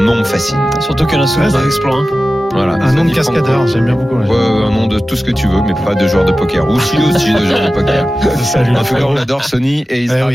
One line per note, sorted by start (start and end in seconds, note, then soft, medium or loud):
0.00 0.27 A#4 medium
0.09 0.34 G2 medium
0.09 0.54 G3 medium
0.09 0.29 C4 medium
0.09 0.29 G4 medium
0.28 0.47 G#4 loud
0.48 0.73 C#2 medium
0.48 1.07 G#3 medium
0.48 0.74 C#4 medium
0.48 0.74 F4 medium
0.48 0.92 G#4 medium
0.89 1.01 C#2 medium
0.89 0.96 G4 medium
0.94 1.05 G#4 medium
0.98 1.04 C#4 medium
0.98 1.05 G4 medium
1.03 1.13 G4 medium
1.08 1.21 G#1 loud
1.08 2.16 G#3 medium
1.08 1.50 C#4 medium
1.08 1.51 F4 medium
1.08 1.50 E5 medium
1.30 1.54 C#2 medium
1.53 1.93 G#4 loud
1.70 1.94 G#1 medium
1.91 2.11 G4 loud
2.10 2.35 C2 medium
2.10 2.39 G3 medium
2.10 2.26 C4 medium
2.10 2.26 E4 medium
2.10 2.49 G4 loud
2.40 3.31 G3 medium
2.40 2.81 C4 medium
2.40 2.81 G4 medium
2.50 2.63 C2 medium
2.50 2.74 F4 medium
2.71 2.83 G2 medium
2.71 3.14 E4 medium
2.91 3.15 C2 medium
3.12 3.21 G4 medium
3.20 3.29 G#4 medium
3.28 3.55 G4 medium
3.32 3.56 G2 medium
3.32 3.71 G3 medium
3.32 3.52 C4 medium
3.32 3.52 E4 medium
3.54 3.73 F4 loud
3.71 3.96 C2 medium
3.71 4.32 G3 medium
3.71 3.98 C4 medium
3.71 3.97 E4 medium
3.71 3.85 E4 medium
3.88 3.96 E4 soft
3.95 4.28 C#4 medium
4.12 4.24 C2 medium
4.22 4.27 C4 medium
4.22 4.28 E4 medium
4.28 4.36 C#4 medium
4.32 4.44 G2 medium
4.32 5.38 G3 medium
4.32 4.94 C4 medium
4.32 4.74 C4 medium
4.32 4.74 E4 medium
4.52 4.64 C2 medium
4.72 4.90 G2 medium
4.92 5.10 E2 medium
5.12 5.30 C2 medium
5.32 5.57 C#2 loud
5.32 5.53 G#3 medium
5.32 5.43 C#4 medium
5.32 5.43 F4 medium
5.54 5.81 G#3 medium
5.54 5.69 C#4 medium
5.54 5.69 F4 medium
5.72 5.97 F2 medium
5.82 6.12 G#3 medium
5.82 5.98 C#4 medium
5.82 5.98 F4 medium
5.95 6.16 C5 medium
6.12 6.37 C#2 medium
6.12 6.32 G#3 medium
6.12 6.24 C#4 medium
6.12 6.24 G4 medium
6.12 6.34 A#4 loud
6.33 6.73 G#3 medium
6.33 6.54 C#4 medium
6.33 6.54 G#4 medium
6.33 6.57 G#4 medium
6.53 6.66 C#2 medium
6.53 6.99 G4 medium
6.74 6.93 G#3 medium
6.74 6.84 C#4 medium
6.74 6.84 F4 medium
6.93 7.17 C#2 medium
6.93 7.13 G#3 medium
6.93 7.04 C#4 medium
6.93 7.05 F4 medium
6.97 7.20 F4 medium
7.14 7.44 G#3 medium
7.14 7.29 C#4 medium
7.14 7.30 F4 medium
7.18 7.40 E4 medium
7.33 7.58 F2 medium
7.38 8.37 G#4 medium
7.45 7.75 G#3 medium
7.45 7.60 C#4 medium
7.45 7.60 F4 medium
7.74 7.98 C#2 medium
7.74 7.94 G#3 medium
7.74 7.86 C#4 medium
7.74 7.85 F4 medium
7.95 8.34 G#3 medium
7.95 8.15 C#4 medium
7.95 8.15 F4 medium
8.15 8.27 C#2 medium
8.35 8.60 G#3 medium
8.35 8.45 C#4 medium
8.35 8.45 F4 medium
8.55 8.79 C2 medium
8.55 8.76 G3 medium
8.55 8.66 C4 medium
8.55 8.66 E4 medium
8.77 8.99 G3 medium
8.77 8.92 C4 medium
8.77 8.92 G4 medium
8.94 8.99 E2 medium